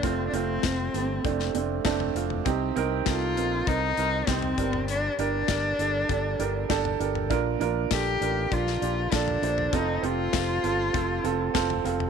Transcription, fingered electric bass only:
\new Staff \with { instrumentName = "Fingered electric bass" } { \clef bass \time 4/4 \key f \mixolydian \tempo 4 = 99 f,,8 f,,8 f,,8 g,,8 f,,8 f,,8 f,,8 f,,8 | c,8 c,8 c,8 bes,,8 c,8 c,8 c,8 g,,8~ | g,,8 g,,8 g,,8 g,,8 g,,8 g,,8 g,,8 g,,8 | bes,,8 bes,,8 bes,,8 a,,8 bes,,8 bes,,8 bes,,8 bes,,8 |
f,,8 f,,8 f,,8 g,,8 f,,8 f,,8 f,,8 f,,8 | }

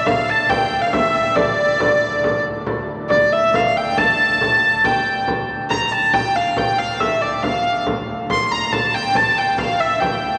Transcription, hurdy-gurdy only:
\new Staff \with { instrumentName = "Hurdy-gurdy" } { \time 3/4 \key d \minor \tempo 4 = 138 f''8 a''8 g''8. f''16 e''8 e''8 | d''2~ d''8 r8 | r4 d''8 e''8 f''8 g''8 | a''2 g''4 |
r4 bes''8 a''8 g''8 f''8 | g''8 f''8 e''8 d''8 f''4 | r4 c'''8 bes''8 a''8 g''8 | a''8 g''8 f''8 e''8 g''4 | }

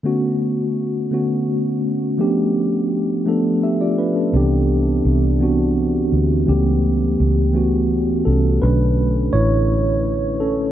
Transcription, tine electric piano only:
<<
  \new Staff \with { instrumentName = "Tine electric piano" } { \time 6/8 \key b \minor \tempo 4. = 56 r2. | r2 <g' e''>16 <f' d''>16 <d' b'>16 <cis' a'>16~ | <cis' a'>16 r2 r8. | r2 r8 <cis' a'>8 |
<d' b'>4 <e' cis''>4. <cis' a'>8 | }
  \new Staff \with { instrumentName = "Tine electric piano" } { \time 6/8 \key b \minor <d a b cis' fis'>4 r8 <d a b cis' fis'>4 r8 | <f a b d' g'>4 r8 <f a b d' a'>4 r8 | <d e b c' d' g'>4 r8 <e b c' d' fis'>4 r8 | <e a b cis' g'>4 r8 <e a b cis' fis'>4 r8 |
<d a cis'>4. r4. | }
>>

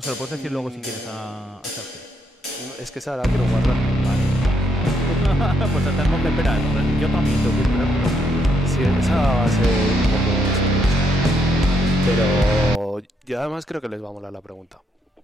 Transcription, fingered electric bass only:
\new Staff \with { instrumentName = "Fingered electric bass" } { \clef bass \time 4/4 \key fis \minor \tempo 4 = 75 r1 | b,,,8 c,,4 fis,,8 e,,8 fis,,4 e,,8 | d,,4. b,,,8 e,,8 fis,,8 b,,,8 a,,8 | b,,,8 c,,4 fis,,8 e,,8 fis,,4 e,,8 | }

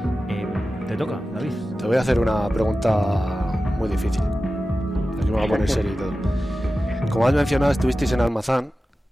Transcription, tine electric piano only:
\new Staff \with { instrumentName = "Tine electric piano" } { \time 4/4 \key gis \phrygian \tempo 4 = 116 <fis ais b dis' fis'>8 r16 <fis ais b dis' gis'>8. r16 <eis fis ais b dis'>8 r16 <fis ais b dis' gis'>8 r16 <fis ais b dis' gis'>8 r16 | <fis a cis' e' gis'>8 r16 <fis a cis' e' gis'>8 r16 <fis a cis' e' gis'>4. r16 <fis a cis' e' gis'>8 r16 | <fis a cis' e' gis'>8 r16 <fis a cis' e' gis'>8 r16 <fis a cis' e' g' gis'>4. r16 <fis a cis' e' gis'>16 <fis ais b dis' gis'>8~ | <fis ais b dis' gis'>8 r16 <fis ais b dis' gis'>8 r16 <fis ais b dis' gis'>4. r16 <fis ais b dis' gis'>8 r16 | }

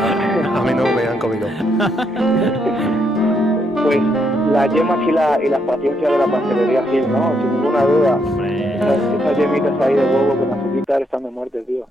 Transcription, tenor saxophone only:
\new Staff \with { instrumentName = "Tenor saxophone" } { \time 4/4 \key f \major \tempo 4 = 155 g'4 f'8 e'8 g'8 r4. | r4. c'4 bes8 d'4 | ees'4 r8 d'4 c'8 ees'4 | f'4 r2 r8 f'8 |
\tuplet 3/2 { fis'8 gis'8 fis'8 } e'8 c'8 b4. f'8~ | f'4 r4. aes8 bes8 c'8 | des'8 f8 bes8 c'4 r4. | }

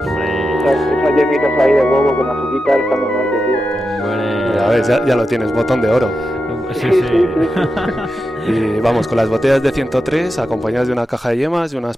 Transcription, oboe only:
\new Staff \with { instrumentName = "Oboe" } { \time 12/8 \key ees \minor \tempo 4. = 43 bes''8. aes''16 bes''8 ces'''8 des'''8 ees'''8 ces'''16 des'''16 ces'''16 bes''16 aes''8 f''8. ges''16 f''8 | f''4~ f''16 r16 ees''1 r8 | }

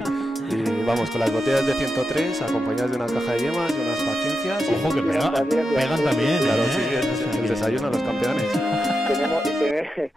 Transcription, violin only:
\new Staff \with { instrumentName = "Violin" } { \time 4/4 \key bes \minor \tempo 4 = 99 r4 bes'4 ees''4. des''8 | r4 bes'4 ees''4. des''8 | r4 bes'4 ees''4. des''8 | r4 c''4 f''4. ees''8 | }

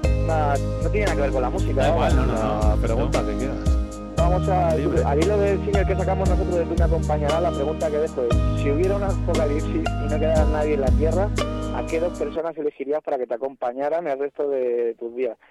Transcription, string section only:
\new Staff \with { instrumentName = "String section" } { \time 4/4 \key aes \lydian \tempo 4 = 58 <aes c' ees'>1 | <g ees' g' bes'>1 | <aes ces'>1 | }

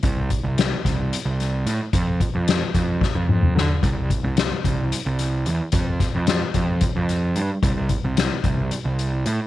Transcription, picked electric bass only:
\new Staff \with { instrumentName = "Picked electric bass" } { \clef bass \time 7/8 \key f \mixolydian \tempo 4 = 111 c,8 r16 c,8 r16 c,8 r16 c,8. a,16 r16 | f,8 r16 f,8 r16 f,8 r16 f,8. d16 r16 | c,8 r16 c,8 r16 c,8 r16 c,8. e,16 r16 | f,8 r16 f,8 r16 f,8 r16 f,8. g,16 r16 |
c,8 r16 c,8 r16 c,8 r16 c,8. a,16 r16 | }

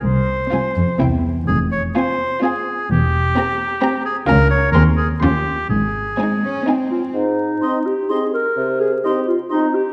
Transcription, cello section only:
\new Staff \with { instrumentName = "Cello section" } { \clef bass \time 3/4 \key f \minor \tempo 4 = 127 c,4 c,8 f,8 e,4 | f,4 r2 | e,4 r2 | \key aes \major des,4 ees,4 ees,4 |
aes,4 aes8 des'8 c'4 | r2. | r2. | }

